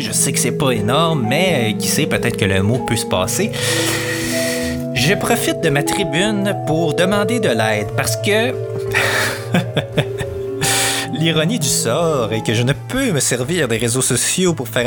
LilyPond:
\new Staff \with { instrumentName = "Marimba" } { \time 3/4 \key e \lydian \tempo 4 = 114 << { r2 r16 fis''8 r16 | r2 r16 gis''8 r16 | r2 r16 e''8 r16 | r2 r16 gis''8 r16 |
r8 fis''16 r4. r16 eis''16 r16 | r8 e''16 r4. r16 dis''16 r16 | r2 r16 g''8 r16 | r2 r16 gis''8 r16 | } \\ { e16 gis'16 ais'16 gis'16 fis'16 gis'16 gis'16 fis'16 gis8 gis'16 gis16 | fis16 ais'16 b'16 ais'16 gis'16 ais'16 ais'16 gis'16 ais8 ais'16 ais16 | cis16 b'16 cis''16 b'16 e'16 fis'16 b'16 e'16 b8 b'16 b16 | cis16 e''16 fis''16 e''16 gis'16 ais'16 e''16 gis'16 e'8 e''16 e'16 |
b,16 e''8 e''16 a'16 b'16 e''16 a'16 ais,16 dis''8 dis''16 | a,16 d''8 d''16 g'16 a'16 d''16 g'16 gis,16 cis''8 cis''16 | ais,16 cis''16 dis''16 cis''16 g'16 gis'16 cis''16 g'16 cis'8 cis''16 cis'16 | e16 dis''16 e''16 dis''16 gis'16 ais'16 dis''16 gis'16 dis'8 dis''16 dis'16 | } >> }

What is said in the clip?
Je sais que c'est pas énorme, mais qui sait, peut-être que le mot peut se passer. Je profite de ma tribune pour demander de l'aide parce que L'ironie du sort est que je ne peux me servir des réseaux sociaux pour faire